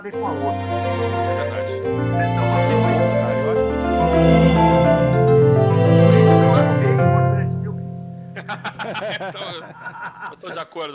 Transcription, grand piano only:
0.26 D4
0.69 F4
0.84 C5
1.13 F4
1.27 C5
1.55 C5
1.98 D4
2.41 F4
2.55 C5
2.83 F4
2.98 C5
3.27 C5
3.70 D4
3.84 F4
4.13 E4
4.27 C5
4.56 E4
4.70 C5
4.84 D4
4.99 C5
5.13 F4
5.42 D4
5.56 G4
5.85 E4
5.99 C5
6.27 E4
6.42 C5
6.56 D4
6.70 C5
6.84 G4
6.98 F4

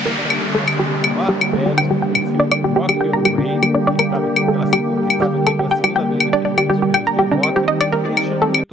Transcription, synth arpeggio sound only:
0.05 A#4
0.55 A4
0.79 G4
1.28 G4
1.53 A4
1.66 G4
1.78 G5
1.90 G4
2.02 G5
2.40 D5
2.51 D5
2.64 G4
2.76 G4
2.89 G4
3.01 G5
3.13 A#5
3.25 G4
3.38 D4
3.63 G4
3.74 D5
3.87 D5
3.99 A#4
4.48 A4
4.73 G4
5.22 G4
5.47 A4
5.59 G4
5.71 G5
5.84 G4
5.96 G5
6.33 D5
6.45 D5
6.58 G4
6.69 G4
6.82 G4
6.94 G5
7.07 A#5
7.19 G4
7.31 D4
7.56 G4
7.68 D#5
7.81 D5
7.92 A#4
8.42 A4

